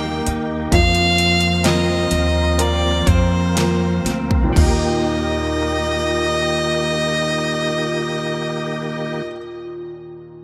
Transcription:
Already playing: upright bass D#2, upright piano D#3 D#4 G4 A#4, tonewheel organ D#3 A#3 G4, clean electric guitar D#3 A#3 D#4, violin G5
0.27 upright bass D#2, clean electric guitar D#4, closed hi-hat
0.71 upright bass F2, clean electric guitar F2, upright piano F3, tonewheel organ F3 C4, violin F5, kick, closed hi-hat
0.95 closed hi-hat
1.18 clean electric guitar C4, closed hi-hat
1.41 closed hi-hat
1.64 clean electric guitar A#3, upright piano C4 F4 A#4, violin D#5, snare, closed hi-hat
2.11 upright bass D#2, clean electric guitar C4, closed hi-hat
2.58 clean electric guitar A#3, upright piano C4 F4 A#4, violin D5, closed hi-hat
3.07 upright bass F2, clean electric guitar C4, violin C5, kick, closed hi-hat
3.55 clean electric guitar A#3, upright piano C4 F4 A#4, snare, closed hi-hat
4.05 upright bass D2, clean electric guitar C4, snare, closed hi-hat
4.31 kick
4.44 upright piano D#2
4.48 upright piano A#2
4.53 upright bass D#2, clean electric guitar D#3, upright piano D#3, tonewheel organ D#3 A#3 G4, violin D#5, kick, crash
4.58 clean electric guitar A#3 D#4, upright piano A#3
4.64 upright piano G4, clean electric guitar G4
4.69 upright piano A#4

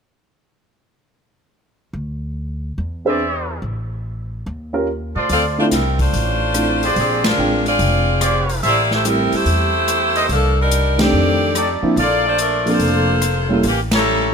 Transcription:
1.93 upright bass D2
2.78 upright bass E2
3.05 grand piano C4 D4 G#4 B4, trumpet section G#4 C5 D5 E5
3.62 upright bass A1
4.46 upright bass D#2
4.73 grand piano C#4 F4 G4 A#4
5.15 upright bass A2, trumpet section F4 A4 C5 D5
5.29 upright bass D2, saxophone section C4 F4 A4 D5, open hi-hat
5.58 grand piano A3 C4 D4 E4 F4, saxophone section A3 D4 F4 C5
5.71 upright bass C2, saxophone section G3 C4 E4 A#4, snare, closed hi-hat
5.99 saxophone section A3 D4 F4 C5, kick, open hi-hat
6.13 upright bass A1, open hi-hat
6.54 grand piano A3 C4 D4 E4 F4, cross-stick, closed hi-hat
6.83 trumpet section G4 G#4 C5 D5, open hi-hat
6.96 upright bass A#1, saxophone section F3 C4 D4 G#4, open hi-hat
7.24 saxophone section G#3 D4 F4 A#4, snare, ride
7.38 upright bass A1, grand piano G#3 C4 D4 F4 G5
7.66 saxophone section C4 F4 G#4 D5, open hi-hat
7.79 upright bass F1, open hi-hat
8.21 trumpet section G4 G#4 C5 D5, cross-stick, closed hi-hat
8.49 open hi-hat
8.62 upright bass A1, saxophone section A#3 E4 G4 D5, trumpet section G4 A4 C5 E5, open hi-hat
8.91 saxophone section A3 E4 G4 C5, snare
9.05 grand piano G3 A3 C4 E4 G4, saxophone section G3 C4 E4 A#4, closed hi-hat
9.32 saxophone section A3 E4 G4 C5, muted upright bass stroke, open hi-hat
9.46 upright bass E2, open hi-hat
9.88 cross-stick, closed hi-hat
10.16 trumpet section D#4 A#4 C5 D#5, open hi-hat
10.29 upright bass C2, saxophone section F3 A#3 D4 A4, open hi-hat
10.60 saxophone section G3 D4 D#4 A#4
10.71 closed hi-hat
10.98 grand piano D#3 A3 C4 D4 G4, saxophone section C4 G4 A4 D5, snare, ride
11.13 upright bass F2
11.55 trumpet section D#4 G4 A4 D5, cross-stick, closed hi-hat
11.82 grand piano F3 A#3 C4 D4 E4, muted upright bass stroke
11.96 upright bass A#1, saxophone section A#3 F4 A4 D5, trumpet section F4 A4 D5, open hi-hat
12.26 saxophone section A3 D4 F4 C5
12.38 saxophone section F3 A3 D4 A#4, closed hi-hat
12.66 grand piano F3 A#3 C4 D4 A4, saxophone section A#3 F4 A4 C5, open hi-hat
12.79 upright bass F1, open hi-hat
13.22 cross-stick, closed hi-hat
13.49 grand piano G3 A#3 C#4 E4 A4
13.63 upright bass A1, saxophone section E3 A#3 C#4 G4, open hi-hat
13.91 saxophone section G3 C#4 E4 A4, trumpet section G4 A4 C#5 A#5, snare, ride

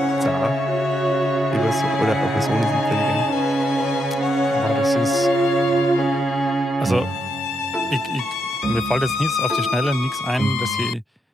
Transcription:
Already playing: cello C#3, viola C#4, violin C#5 F#5
0.27 violin E5
0.70 viola F#4, violin C#5
1.57 viola E4, violin G#4 G#5
2.02 violin F#5
2.44 viola D#4, violin G#5
2.89 violin A5
3.32 cello C#3, viola C#4, violin B4 G#5
3.78 violin B4
4.22 viola C#4, violin C#5 F#5
4.65 violin F5
5.11 viola F4
5.55 viola F4
5.98 viola C#4, violin G#4
6.86 cello F#2, violin A5
7.74 viola E4, violin A4
8.19 violin C#6
8.63 cello C#2, violin D#6
9.50 viola E4, violin A4
9.92 violin C#6
10.38 cello G#2, violin C6

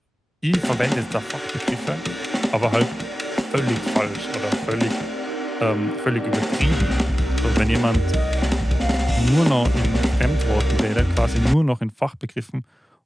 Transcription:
0.54 kick, ride
0.63 snare
0.72 kick, ride
0.82 snare
0.92 snare, ride
1.02 kick
1.10 kick, ride
1.30 ride
1.49 ride
1.60 ride
1.68 snare, ride
1.77 snare
1.87 kick, ride
2.05 kick, ride
2.24 ride
2.34 snare
2.43 snare, ride
2.53 kick
2.62 ambient pad C4 D#4 G4 A#4 D5, kick, ride
2.72 snare
2.81 snare, ride
2.91 kick
3.00 kick, ride
3.20 ride
3.38 snare, ride
3.57 kick, ride
3.67 snare
3.76 kick, ride
3.86 snare
3.96 snare, ride
4.05 kick
4.15 kick, ride
4.34 ride
4.52 snare, ride
4.62 kick
4.71 kick, ride
4.80 snare, ride
4.90 snare, ride
5.00 kick
5.66 ambient pad C4 D#4 G4 A#4 D5
6.33 snare
6.42 snare
6.52 snare
6.61 sub bass C2, kick, crash, ride
6.71 snare
6.80 kick, ride
6.90 snare
7.00 snare, ride
7.09 kick
7.18 kick, ride
7.38 ride
7.56 snare, ride
7.66 ride
7.75 snare, ride
7.85 snare
7.94 sub bass F2, kick, ride
8.13 sub bass C2, flute D#5, kick, ride
8.33 ride
8.42 snare
8.52 snare, ride
8.61 kick
8.70 ambient pad C4 D#4 G4 A#4 D5, kick, ride
8.80 flute F5, snare
8.89 snare, ride
8.94 snare, ride
8.99 snare, ride
9.08 kick, open hi-hat
9.18 ride
9.27 ride
9.38 ride
9.46 snare, ride
9.65 sub bass C2, kick, ride
9.75 snare
9.84 kick, ride
9.94 snare
10.03 snare, ride
10.13 kick
10.22 kick, ride
10.41 ride
10.60 ride
10.70 ride
10.79 snare, ride
10.89 snare
10.98 sub bass F2, kick, ride
11.17 sub bass C2, kick, ride
11.36 ride
11.45 snare

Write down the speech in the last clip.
ich verwende jetzt da Fachbegriffe, aber halt völlig falsch oder völlig, ähm, völlig übertrieben. So, wenn jemand nur noch in Fremdworten redet, quasi nur noch in Fachbegriffen